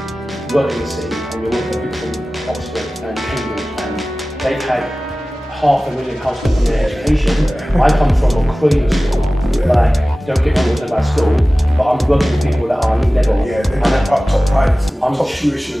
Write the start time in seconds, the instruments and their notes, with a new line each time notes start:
Already playing: analog synth pad E2 E3 D4 G4, grand piano G3 G4, riser
0.08 closed hi-hat
0.29 snare
0.49 grand piano B3 B4, closed hi-hat
0.70 snare
0.90 closed hi-hat
1.02 closed hi-hat
1.11 grand piano A3 A4, snare
1.32 closed hi-hat
1.52 analog synth pad D#2 D#3 B3 F#4, grand piano F#3 F#4, snare
1.73 closed hi-hat
1.93 snare
2.14 closed hi-hat
2.34 snare
2.55 closed hi-hat
2.66 closed hi-hat
2.75 snare
2.96 closed hi-hat
3.17 analog synth pad D2 D3 A3, grand piano A3 A4, snare
3.37 snare, closed hi-hat
3.58 snare
3.78 grand piano F#3 F#4, snare, closed hi-hat
3.99 snare
4.19 snare, closed hi-hat
4.30 closed hi-hat
4.40 grand piano D3 D4, snare
4.60 snare, closed hi-hat
4.81 grand piano D#3 D#4
6.15 high tom
6.25 mid tom
6.36 mid tom
6.45 wobble bass E1, analog synth pad E3 B3 G4 E5, kick, crash
6.66 closed hi-hat
7.07 detuned saw bass E1, kick, closed hi-hat
7.27 snare
7.48 closed hi-hat
7.59 closed hi-hat
7.69 detuned saw bass E1
7.89 closed hi-hat
8.10 detuned saw bass E1, kick
8.30 closed hi-hat
8.71 wobble bass E1, kick, closed hi-hat
8.92 wobble bass E1, snare
9.12 closed hi-hat, zap
9.23 detuned saw bass F#1, closed hi-hat
9.44 wobble bass E1
9.53 closed hi-hat
9.64 wobble bass E2
9.74 wobble bass D2, analog synth pad D3 D4 A4 F#5, kick
9.95 closed hi-hat
10.36 detuned saw bass D2, kick, closed hi-hat
10.56 snare
10.77 closed hi-hat
10.88 closed hi-hat
10.97 detuned saw bass D2
11.18 closed hi-hat
11.38 detuned saw bass D2, kick
11.59 closed hi-hat
12.00 wobble bass D2, kick, closed hi-hat
12.21 wobble bass D2, snare
12.41 closed hi-hat
12.52 closed hi-hat
12.82 detuned saw bass C2, closed hi-hat
13.03 wobble bass G1, analog synth pad G3 B4 G5, kick
13.23 closed hi-hat
13.64 detuned saw bass G1, kick, closed hi-hat
13.85 snare
14.06 closed hi-hat
14.17 closed hi-hat
14.26 detuned saw bass G1
14.47 closed hi-hat
14.67 detuned saw bass G1, kick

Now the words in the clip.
work in the city and you're working with people from Oxford and Cambridge and they've had half a million pounds spent on their Yeah, education. yeah. I come from a Croydon school. Yeah. Like, don't get me wrong, it wasn't about school, but I'm working with people that are elite level. Yeah, they've And top, top private school, I'm top tuition.